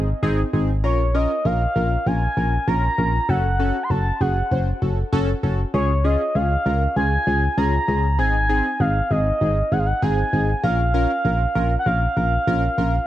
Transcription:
Already playing: fm bass G#1
0.23 fm bass G#1, synth keys C4 D#4 G#4
0.53 fm bass G#1, synth keys C4 D#4 G#4
0.84 fm bass A#1, synth keys C#4 F4 A#4, analog synth lead C#5
1.14 synth keys C#4 F4 A#4, analog synth lead D#5
1.45 fm bass A#1, synth keys C#4 F4 A#4, analog synth lead F5
1.76 fm bass A#1, synth keys C#4 F4 A#4
2.06 fm bass A#1, synth keys C#4 F4 A#4, analog synth lead G#5
2.37 fm bass A#1, synth keys C#4 F4 A#4
2.68 fm bass A#1, synth keys C#4 F4 A#4, analog synth lead A#5
2.98 fm bass A#1, synth keys C#4 F4 A#4
3.29 fm bass F#1, synth keys C#4 F#4 A4, analog synth lead F#5
3.59 synth keys C#4 F#4 A4
3.83 analog synth lead C6
3.90 fm bass F#1, synth keys C#4 F#4 A4, analog synth lead A5
4.21 fm bass F#1, synth keys C#4 F#4 G#4, analog synth lead F#5
4.51 fm bass F#1, synth keys C#4 F#4 C5
4.82 fm bass F#1, synth keys C#4 F#4 A4
5.12 fm bass F#1, synth keys C#4 F#4 A4
5.43 fm bass F#1, synth keys C#4 F#4 A4
5.74 fm bass C#2, synth keys C#4 F4 G#4, analog synth lead C#5
6.04 synth keys C#4 F4 G#4, analog synth lead D#5
6.35 fm bass C#2, synth keys C#4 F4 G#4, analog synth lead F5
6.66 fm bass C#2, synth keys C#4 F4 A#4
6.96 fm bass C#2, synth keys C#4 F4 G#4, analog synth lead G#5
7.27 fm bass C#2, synth keys C#4 F4 G#4
7.58 fm bass C#2, synth keys C#4 F4 G#4, analog synth lead A#5
7.88 fm bass C#2, synth keys C#4 F4 G#4
8.19 fm bass G#1, synth keys C4 D#4 G#4, analog synth lead G#5
8.49 synth keys C4 D#4 G#4
8.80 fm bass G#1, synth keys C4 D#4 G#4, analog synth lead F5
9.11 fm bass G#1, synth keys C4 D#4 G#4, analog synth lead D#5
9.41 fm bass G#1, synth keys C4 D#4 G#4
9.72 fm bass G#1, synth keys C4 D#4 G#4, analog synth lead F#5
9.79 analog synth lead F5
9.86 analog synth lead F#5
10.02 fm bass G#1, synth keys C4 D#4 G#4, analog synth lead G#5
10.33 fm bass G#1, synth keys C4 D#4 G#4
10.63 fm bass A#1, synth keys C#4 F4 A#4, analog synth lead F5
10.94 synth keys C#4 F4 A#4
11.25 fm bass A#1, synth keys C#4 F4 A#4
11.55 fm bass A#1, synth keys C#4 F4 A#4
11.79 analog synth lead F#5
11.86 fm bass A#1, synth keys C#4 F4 A#4, analog synth lead F5
12.17 fm bass A#1, synth keys C#4 F4 A#4
12.47 fm bass A#1, synth keys C#4 F4 A#4
12.78 fm bass A#1, synth keys C#4 F4 A#4

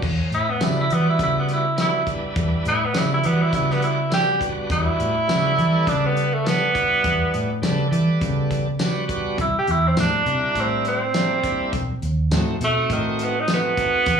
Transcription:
0.02 fingered electric bass E2, kick, crash
0.31 fingered electric bass A2, tenor saxophone E4, closed hi-hat
0.50 tenor saxophone B3
0.60 fingered electric bass C#3, tonewheel organ G3 B3 D4 F#4, snare, closed hi-hat, tambourine
0.64 tenor saxophone E4
0.81 tenor saxophone E4
0.89 fingered electric bass E3, tonewheel organ G3 B3 F#4 D5, closed hi-hat
0.94 tenor saxophone B3
1.10 tenor saxophone E4
1.19 fingered electric bass C#3, kick, closed hi-hat
1.24 tenor saxophone E4
1.39 tenor saxophone B3
1.49 closed hi-hat
1.53 tenor saxophone E4
1.77 tonewheel organ G3 B3 D4 F#4, snare, closed hi-hat, tambourine
1.81 tenor saxophone E4
2.06 tonewheel organ G3 B3 D4 E4, kick, closed hi-hat
2.36 fingered electric bass E2, kick, closed hi-hat
2.65 fingered electric bass A2, tenor saxophone E4, closed hi-hat
2.85 tenor saxophone B3
2.93 fingered electric bass C#3, tonewheel organ G3 B3 D4 F#4, snare, closed hi-hat, tambourine
2.99 tenor saxophone E4
3.14 tenor saxophone E4
3.23 fingered electric bass E3, tonewheel organ G3 B3 F#4 D5, tenor saxophone B3, closed hi-hat
3.42 tenor saxophone E4
3.53 fingered electric bass C#3, tenor saxophone E4, kick, closed hi-hat
3.70 tenor saxophone B3, snare
3.82 tenor saxophone E4, closed hi-hat
4.09 tonewheel organ G3 B3 D4 F#4, snare, closed hi-hat, tambourine
4.14 tenor saxophone G4
4.38 tonewheel organ G3 B3 D4 F#4, kick, closed hi-hat
4.70 fingered electric bass E2, tenor saxophone E4, kick, closed hi-hat
5.00 fingered electric bass A2, closed hi-hat
5.27 fingered electric bass C#3, tonewheel organ G3 B3 D4 F#4, snare, closed hi-hat, tambourine
5.56 fingered electric bass E3, tonewheel organ G3 B3 A4 D5, closed hi-hat
5.87 fingered electric bass C#3, tenor saxophone D4, kick, closed hi-hat
6.06 tenor saxophone B3
6.17 closed hi-hat
6.34 tenor saxophone A3
6.44 tonewheel organ G3 B3 D4 A4, tenor saxophone B3, snare, closed hi-hat, tambourine
6.74 tonewheel organ G3 B3 D4 E4, kick, closed hi-hat
7.04 fingered electric bass E2, kick, closed hi-hat
7.34 fingered electric bass A2, closed hi-hat
7.62 fingered electric bass C#3, tonewheel organ G3 B3 D4 A4, snare, closed hi-hat, tambourine
7.91 fingered electric bass E3, tonewheel organ G3 B3 A4 D5, closed hi-hat
8.21 fingered electric bass C#3, kick, closed hi-hat
8.51 kick, closed hi-hat
8.79 tonewheel organ G3 B3 D4 F#4, snare, closed hi-hat, tambourine
9.08 tonewheel organ G3 B3 D4 F#4, kick, closed hi-hat
9.38 fingered electric bass C2, tenor saxophone E4, kick, closed hi-hat
9.58 tenor saxophone G4
9.67 fingered electric bass E2, tenor saxophone E4, closed hi-hat
9.88 tenor saxophone C4
9.96 fingered electric bass A2, tonewheel organ G3 A#3 D4 E4, snare, closed hi-hat, tambourine
10.00 tenor saxophone D4
10.26 fingered electric bass C3, tonewheel organ G3 D4 E4 A#4, closed hi-hat
10.55 fingered electric bass A2, kick, closed hi-hat
10.60 tenor saxophone C4
10.85 tenor saxophone C4, closed hi-hat
11.14 tonewheel organ G3 A#3 D4 E4, snare, closed hi-hat, tambourine
11.43 tonewheel organ G3 A#3 D4 E4, kick, closed hi-hat
11.73 fingered electric bass B1, kick, closed hi-hat
12.02 fingered electric bass D#2, closed hi-hat
12.31 fingered electric bass A2, tonewheel organ A3 C4 D#4 F#4, snare, closed hi-hat, tambourine
12.61 fingered electric bass B2, tonewheel organ A3 C4 D#4 F#4, tenor saxophone A3, closed hi-hat
12.90 fingered electric bass A2, tenor saxophone D#3, kick, closed hi-hat
13.19 closed hi-hat
13.23 tenor saxophone B3
13.40 tenor saxophone D#4
13.48 tonewheel organ A3 C4 D#4 F#4, snare, closed hi-hat, tambourine
13.53 tenor saxophone B3
13.77 tonewheel organ A3 C4 D#4 F#4, kick, closed hi-hat
14.06 fingered electric bass E2, kick, closed hi-hat

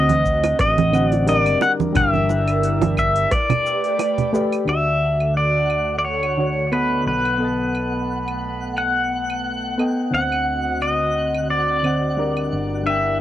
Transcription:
Already playing: fretless electric bass D2, synth keys D3 C4 D#5 F#5, analog synth pad D3 C4 F#4, pedal steel guitar D#5
0.09 open hi-hat, high conga, cabasa
0.25 kick, cabasa
0.44 open hi-hat, high bongo, cabasa, claves
0.59 fretless electric bass A1, pedal steel guitar D#5, kick, cross-stick, open hi-hat, cabasa
0.78 open hi-hat, high conga, cabasa
0.91 synth keys D3 C4 D#5 F#5, cabasa, claves
1.09 pedal steel guitar D5, open hi-hat, high bongo, cabasa
1.26 synth keys G3 D4 A#4 D5, pedal steel guitar D5, open hi-hat, cabasa
1.46 open hi-hat, cabasa, claves
1.61 analog synth pad G3 D4 E4 A#4, pedal steel guitar F#5, high bongo, cabasa
1.80 high conga, cabasa
1.92 fretless electric bass G1, synth keys G3 D4, kick, open hi-hat, low conga, cabasa, claves
1.97 synth keys A#4 G5, pedal steel guitar E5
2.14 high conga, cabasa
2.29 high bongo, cabasa
2.48 open hi-hat, cabasa, claves
2.63 open hi-hat, cabasa
2.82 open hi-hat, high bongo, high conga, cabasa
2.97 pedal steel guitar E5, kick, cabasa, claves
3.16 open hi-hat, cabasa
3.31 analog synth pad A3 G4 B4 D5, pedal steel guitar D5, kick, cross-stick, open hi-hat, cabasa
3.50 open hi-hat, high bongo, low conga, cabasa, claves
3.66 cabasa
3.84 open hi-hat, cabasa
3.99 open hi-hat, high bongo, cabasa, claves
4.18 open hi-hat, low conga, cabasa
4.33 synth keys A3 G4 B4 D5, cabasa
4.53 open hi-hat, cabasa, claves
4.65 fretless electric bass D2, synth keys D3 D4, analog synth pad D3 A3 F#4 A4, pedal steel guitar E5, synth texture F#5, claves
4.69 synth keys F#4 D5
5.20 claves
5.37 pedal steel guitar D5
5.70 claves
5.99 pedal steel guitar D5
6.05 pedal steel guitar C#5
6.23 claves
6.37 synth keys D3 D4 F#4 C#5
6.71 synth keys B3 A4 D#5 F#5, pedal steel guitar B4, claves
7.06 fretless electric bass B1, analog synth pad B3, pedal steel guitar B4
7.25 claves
7.38 synth keys B3 A4
7.42 synth keys D#5 A5
7.75 claves
8.28 claves
8.77 pedal steel guitar F#5, claves
9.30 claves
9.78 synth keys B3 A4 D#5 G5, claves
10.11 fretless electric bass D2, synth keys D3 C4, analog synth pad D3 C4 F#4
10.15 synth keys D#5 F#5, pedal steel guitar F#5
10.32 claves
10.82 pedal steel guitar D#5, claves
11.34 claves
11.50 pedal steel guitar D5
11.83 synth keys D3 C4 D#5 F#5, claves
12.17 synth keys G3 D4 A#4 D5
12.37 claves
12.52 fretless electric bass G1, analog synth pad G3 D4 E4 A#4
12.83 synth keys G3 D4, pedal steel guitar E5, claves
12.87 synth keys A#4 G5

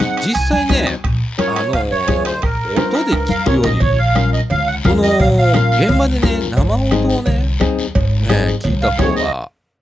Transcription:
Already playing: accordion F#5
0.00 nylon-string guitar C4 D#4 G#4, bombo rim, high conga, high timbale, short guiro
0.17 bombo rim, high timbale, short guiro
0.34 upright bass C2, accordion G#5, bombo rim, high timbale, long guiro
0.52 upright bass D#2, accordion G#5, high conga
0.69 upright bass D#2, nylon-string guitar C4 D#4 F#4, bombo low, bombo rim, high conga, high timbale, short guiro
0.87 bombo rim, high timbale, short guiro
1.04 upright bass A#1, bombo low, bombo rim, high timbale, long guiro
1.38 nylon-string guitar C#4 F4 A#4, accordion C#5, bombo rim, high conga, high timbale, short guiro
1.56 bombo rim, high timbale, short guiro
1.73 upright bass C#2, accordion F5, bombo rim, high timbale, long guiro
1.91 upright bass F2, accordion C#5
2.08 upright bass F2, nylon-string guitar C#4 F4 G#4, bombo low, bombo rim, high conga, high timbale, short guiro
2.25 accordion C5, bombo rim, high timbale, short guiro
2.42 upright bass A#1, accordion A#4, bombo low, bombo rim, high timbale, long guiro
2.76 nylon-string guitar C#4 F4 C5, bombo rim, high conga, high timbale, short guiro
2.94 bombo rim, high timbale, short guiro
3.11 upright bass C#2, bombo rim, high timbale, long guiro
3.29 upright bass F2, accordion F5, high conga
3.46 upright bass G#1, nylon-string guitar C#4 F4 A#4, accordion C#5, bombo low, bombo rim, high conga, low timbale, short guiro
3.63 upright bass A#1, accordion D#5, bombo rim, low conga, low timbale, short guiro
3.80 upright bass A#1, accordion C#5, bombo low, cowbell, high conga, low conga, long guiro
3.98 accordion F5
4.15 nylon-string guitar C#4 F4 A#4, bombo rim, cowbell, high conga, short guiro
4.33 accordion D#5, short guiro
4.50 upright bass C#2, accordion F5, cowbell, high conga, low conga, long guiro
4.67 accordion F#5
4.84 upright bass F2, nylon-string guitar C#4 F4 A#4, accordion F5, bombo low, bombo rim, cowbell, high conga, low conga, short guiro
5.03 accordion D#5, short guiro
5.19 upright bass A#1, accordion F5, bombo low, cowbell, high conga, low conga, long guiro
5.38 accordion F5
5.53 nylon-string guitar C#4 F4 A#4, bombo rim, cowbell, high conga, short guiro
5.72 short guiro
5.88 upright bass C#2, cowbell, high conga, low conga, long guiro
6.22 upright bass F2, nylon-string guitar C#4 F4 A#4, bombo low, bombo rim, cowbell, high conga, low timbale, short guiro
6.41 short guiro
6.57 upright bass G#1, bombo low, cowbell, high conga, long guiro
6.91 nylon-string guitar C4 D#4 G#4, bombo rim, cowbell, high conga, short guiro
7.09 short guiro
7.26 upright bass C2, cowbell, high conga, low conga, long guiro
7.60 upright bass D#2, nylon-string guitar C4 D#4 G#4, bombo low, bombo rim, cowbell, high conga, short guiro
7.79 short guiro
7.95 upright bass G#1, bombo low, cowbell, high conga, long guiro
8.29 nylon-string guitar C4 D#4 G#4, bombo rim, cowbell, high conga, short guiro
8.47 short guiro
8.64 upright bass C2, cowbell, high conga, low conga, long guiro
8.82 accordion F5
8.99 upright bass D#2, nylon-string guitar C4 D#4 G#4, accordion C#5, bombo low, bombo rim, cowbell, high conga, low conga, low timbale, short guiro
9.16 accordion D#5, short guiro

